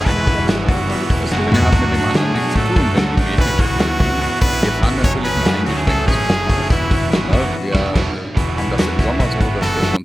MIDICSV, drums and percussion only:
0, 0, Header, 1, 2, 480
1, 0, Start_track
1, 0, Tempo, 415225
1, 69, Time_signature, 4, 2, 24, 8
1, 11520, End_track
2, 0, Start_track
2, 0, Title_t, "Drums"
2, 73, Note_on_c, 9, 44, 61
2, 73, Note_on_c, 9, 46, 90
2, 75, Note_on_c, 9, 36, 105
2, 188, Note_off_c, 9, 46, 0
2, 189, Note_off_c, 9, 44, 0
2, 191, Note_off_c, 9, 36, 0
2, 315, Note_on_c, 9, 36, 88
2, 321, Note_on_c, 9, 44, 63
2, 327, Note_on_c, 9, 46, 78
2, 431, Note_off_c, 9, 36, 0
2, 437, Note_off_c, 9, 44, 0
2, 443, Note_off_c, 9, 46, 0
2, 552, Note_on_c, 9, 46, 101
2, 554, Note_on_c, 9, 44, 69
2, 565, Note_on_c, 9, 38, 125
2, 668, Note_off_c, 9, 46, 0
2, 670, Note_off_c, 9, 44, 0
2, 680, Note_off_c, 9, 38, 0
2, 792, Note_on_c, 9, 36, 92
2, 796, Note_on_c, 9, 44, 64
2, 803, Note_on_c, 9, 46, 79
2, 908, Note_off_c, 9, 36, 0
2, 912, Note_off_c, 9, 44, 0
2, 919, Note_off_c, 9, 46, 0
2, 1033, Note_on_c, 9, 44, 64
2, 1036, Note_on_c, 9, 46, 93
2, 1149, Note_off_c, 9, 44, 0
2, 1151, Note_off_c, 9, 46, 0
2, 1273, Note_on_c, 9, 36, 87
2, 1277, Note_on_c, 9, 44, 62
2, 1280, Note_on_c, 9, 46, 66
2, 1389, Note_off_c, 9, 36, 0
2, 1393, Note_off_c, 9, 44, 0
2, 1396, Note_off_c, 9, 46, 0
2, 1523, Note_on_c, 9, 38, 58
2, 1639, Note_off_c, 9, 38, 0
2, 1755, Note_on_c, 9, 45, 88
2, 1870, Note_off_c, 9, 45, 0
2, 1874, Note_on_c, 9, 43, 94
2, 1990, Note_off_c, 9, 43, 0
2, 1991, Note_on_c, 9, 46, 95
2, 1992, Note_on_c, 9, 44, 70
2, 1995, Note_on_c, 9, 36, 108
2, 2107, Note_off_c, 9, 46, 0
2, 2108, Note_off_c, 9, 44, 0
2, 2111, Note_off_c, 9, 36, 0
2, 2237, Note_on_c, 9, 44, 65
2, 2243, Note_on_c, 9, 46, 81
2, 2353, Note_off_c, 9, 44, 0
2, 2359, Note_off_c, 9, 46, 0
2, 2476, Note_on_c, 9, 46, 93
2, 2479, Note_on_c, 9, 44, 67
2, 2489, Note_on_c, 9, 38, 121
2, 2592, Note_off_c, 9, 46, 0
2, 2594, Note_off_c, 9, 44, 0
2, 2605, Note_off_c, 9, 38, 0
2, 2715, Note_on_c, 9, 44, 66
2, 2722, Note_on_c, 9, 46, 80
2, 2831, Note_off_c, 9, 44, 0
2, 2838, Note_off_c, 9, 46, 0
2, 2952, Note_on_c, 9, 44, 59
2, 2954, Note_on_c, 9, 36, 69
2, 2954, Note_on_c, 9, 46, 88
2, 3068, Note_off_c, 9, 44, 0
2, 3069, Note_off_c, 9, 36, 0
2, 3070, Note_off_c, 9, 46, 0
2, 3193, Note_on_c, 9, 44, 58
2, 3194, Note_on_c, 9, 36, 97
2, 3196, Note_on_c, 9, 46, 68
2, 3309, Note_off_c, 9, 44, 0
2, 3310, Note_off_c, 9, 36, 0
2, 3312, Note_off_c, 9, 46, 0
2, 3430, Note_on_c, 9, 46, 77
2, 3432, Note_on_c, 9, 44, 65
2, 3439, Note_on_c, 9, 38, 99
2, 3545, Note_off_c, 9, 46, 0
2, 3547, Note_off_c, 9, 44, 0
2, 3554, Note_off_c, 9, 38, 0
2, 3670, Note_on_c, 9, 36, 89
2, 3671, Note_on_c, 9, 44, 59
2, 3672, Note_on_c, 9, 46, 74
2, 3786, Note_off_c, 9, 36, 0
2, 3786, Note_off_c, 9, 44, 0
2, 3787, Note_off_c, 9, 46, 0
2, 3911, Note_on_c, 9, 36, 110
2, 3912, Note_on_c, 9, 44, 65
2, 3912, Note_on_c, 9, 46, 89
2, 4027, Note_off_c, 9, 36, 0
2, 4027, Note_off_c, 9, 46, 0
2, 4028, Note_off_c, 9, 44, 0
2, 4145, Note_on_c, 9, 44, 70
2, 4149, Note_on_c, 9, 36, 91
2, 4151, Note_on_c, 9, 46, 83
2, 4261, Note_off_c, 9, 44, 0
2, 4264, Note_off_c, 9, 36, 0
2, 4266, Note_off_c, 9, 46, 0
2, 4384, Note_on_c, 9, 46, 103
2, 4386, Note_on_c, 9, 44, 62
2, 4396, Note_on_c, 9, 38, 114
2, 4499, Note_off_c, 9, 46, 0
2, 4502, Note_off_c, 9, 44, 0
2, 4512, Note_off_c, 9, 38, 0
2, 4623, Note_on_c, 9, 44, 64
2, 4627, Note_on_c, 9, 36, 93
2, 4629, Note_on_c, 9, 38, 34
2, 4630, Note_on_c, 9, 46, 77
2, 4738, Note_off_c, 9, 44, 0
2, 4742, Note_off_c, 9, 36, 0
2, 4745, Note_off_c, 9, 38, 0
2, 4745, Note_off_c, 9, 46, 0
2, 4867, Note_on_c, 9, 44, 62
2, 4869, Note_on_c, 9, 46, 96
2, 4982, Note_off_c, 9, 44, 0
2, 4984, Note_off_c, 9, 46, 0
2, 5105, Note_on_c, 9, 44, 67
2, 5107, Note_on_c, 9, 36, 89
2, 5108, Note_on_c, 9, 46, 75
2, 5221, Note_off_c, 9, 44, 0
2, 5222, Note_off_c, 9, 36, 0
2, 5224, Note_off_c, 9, 46, 0
2, 5342, Note_on_c, 9, 46, 88
2, 5344, Note_on_c, 9, 44, 66
2, 5351, Note_on_c, 9, 38, 112
2, 5458, Note_off_c, 9, 46, 0
2, 5460, Note_off_c, 9, 44, 0
2, 5467, Note_off_c, 9, 38, 0
2, 5582, Note_on_c, 9, 44, 64
2, 5583, Note_on_c, 9, 46, 67
2, 5585, Note_on_c, 9, 36, 91
2, 5697, Note_off_c, 9, 44, 0
2, 5698, Note_off_c, 9, 46, 0
2, 5700, Note_off_c, 9, 36, 0
2, 5821, Note_on_c, 9, 46, 90
2, 5822, Note_on_c, 9, 44, 62
2, 5826, Note_on_c, 9, 36, 107
2, 5937, Note_off_c, 9, 44, 0
2, 5937, Note_off_c, 9, 46, 0
2, 5942, Note_off_c, 9, 36, 0
2, 6064, Note_on_c, 9, 44, 67
2, 6069, Note_on_c, 9, 46, 86
2, 6179, Note_off_c, 9, 44, 0
2, 6185, Note_off_c, 9, 46, 0
2, 6303, Note_on_c, 9, 46, 102
2, 6305, Note_on_c, 9, 44, 68
2, 6315, Note_on_c, 9, 38, 123
2, 6418, Note_off_c, 9, 46, 0
2, 6421, Note_off_c, 9, 44, 0
2, 6431, Note_off_c, 9, 38, 0
2, 6541, Note_on_c, 9, 44, 66
2, 6547, Note_on_c, 9, 38, 34
2, 6548, Note_on_c, 9, 46, 78
2, 6657, Note_off_c, 9, 44, 0
2, 6663, Note_off_c, 9, 38, 0
2, 6664, Note_off_c, 9, 46, 0
2, 6787, Note_on_c, 9, 44, 58
2, 6789, Note_on_c, 9, 36, 77
2, 6789, Note_on_c, 9, 46, 84
2, 6903, Note_off_c, 9, 44, 0
2, 6905, Note_off_c, 9, 36, 0
2, 6905, Note_off_c, 9, 46, 0
2, 7028, Note_on_c, 9, 44, 65
2, 7029, Note_on_c, 9, 36, 91
2, 7031, Note_on_c, 9, 46, 69
2, 7144, Note_off_c, 9, 36, 0
2, 7144, Note_off_c, 9, 44, 0
2, 7147, Note_off_c, 9, 46, 0
2, 7271, Note_on_c, 9, 46, 81
2, 7273, Note_on_c, 9, 44, 71
2, 7280, Note_on_c, 9, 38, 110
2, 7387, Note_off_c, 9, 46, 0
2, 7389, Note_off_c, 9, 44, 0
2, 7396, Note_off_c, 9, 38, 0
2, 7508, Note_on_c, 9, 44, 61
2, 7509, Note_on_c, 9, 36, 84
2, 7509, Note_on_c, 9, 46, 67
2, 7624, Note_off_c, 9, 36, 0
2, 7624, Note_off_c, 9, 44, 0
2, 7625, Note_off_c, 9, 46, 0
2, 7747, Note_on_c, 9, 46, 92
2, 7748, Note_on_c, 9, 44, 66
2, 7750, Note_on_c, 9, 36, 101
2, 7863, Note_off_c, 9, 46, 0
2, 7864, Note_off_c, 9, 44, 0
2, 7866, Note_off_c, 9, 36, 0
2, 7988, Note_on_c, 9, 44, 65
2, 7989, Note_on_c, 9, 36, 86
2, 7994, Note_on_c, 9, 46, 87
2, 8104, Note_off_c, 9, 44, 0
2, 8105, Note_off_c, 9, 36, 0
2, 8110, Note_off_c, 9, 46, 0
2, 8233, Note_on_c, 9, 46, 92
2, 8236, Note_on_c, 9, 44, 67
2, 8246, Note_on_c, 9, 38, 120
2, 8349, Note_off_c, 9, 46, 0
2, 8352, Note_off_c, 9, 44, 0
2, 8362, Note_off_c, 9, 38, 0
2, 8473, Note_on_c, 9, 36, 89
2, 8475, Note_on_c, 9, 44, 63
2, 8482, Note_on_c, 9, 46, 74
2, 8589, Note_off_c, 9, 36, 0
2, 8590, Note_off_c, 9, 44, 0
2, 8597, Note_off_c, 9, 46, 0
2, 8955, Note_on_c, 9, 49, 76
2, 8956, Note_on_c, 9, 36, 112
2, 8959, Note_on_c, 9, 38, 112
2, 9070, Note_off_c, 9, 49, 0
2, 9071, Note_off_c, 9, 36, 0
2, 9075, Note_off_c, 9, 38, 0
2, 9196, Note_on_c, 9, 36, 115
2, 9198, Note_on_c, 9, 49, 82
2, 9203, Note_on_c, 9, 38, 95
2, 9312, Note_off_c, 9, 36, 0
2, 9314, Note_off_c, 9, 49, 0
2, 9319, Note_off_c, 9, 38, 0
2, 9676, Note_on_c, 9, 36, 90
2, 9677, Note_on_c, 9, 42, 82
2, 9791, Note_off_c, 9, 36, 0
2, 9793, Note_off_c, 9, 42, 0
2, 9919, Note_on_c, 9, 42, 76
2, 10034, Note_off_c, 9, 42, 0
2, 10150, Note_on_c, 9, 42, 91
2, 10163, Note_on_c, 9, 38, 110
2, 10265, Note_off_c, 9, 42, 0
2, 10278, Note_off_c, 9, 38, 0
2, 10393, Note_on_c, 9, 36, 85
2, 10394, Note_on_c, 9, 38, 37
2, 10395, Note_on_c, 9, 42, 77
2, 10508, Note_off_c, 9, 36, 0
2, 10510, Note_off_c, 9, 38, 0
2, 10510, Note_off_c, 9, 42, 0
2, 10634, Note_on_c, 9, 42, 75
2, 10635, Note_on_c, 9, 36, 72
2, 10749, Note_off_c, 9, 42, 0
2, 10750, Note_off_c, 9, 36, 0
2, 10873, Note_on_c, 9, 36, 81
2, 10877, Note_on_c, 9, 42, 69
2, 10989, Note_off_c, 9, 36, 0
2, 10993, Note_off_c, 9, 42, 0
2, 11116, Note_on_c, 9, 38, 55
2, 11231, Note_off_c, 9, 38, 0
2, 11356, Note_on_c, 9, 38, 77
2, 11472, Note_off_c, 9, 38, 0
2, 11484, Note_on_c, 9, 38, 72
2, 11520, Note_off_c, 9, 38, 0
2, 11520, End_track
0, 0, End_of_file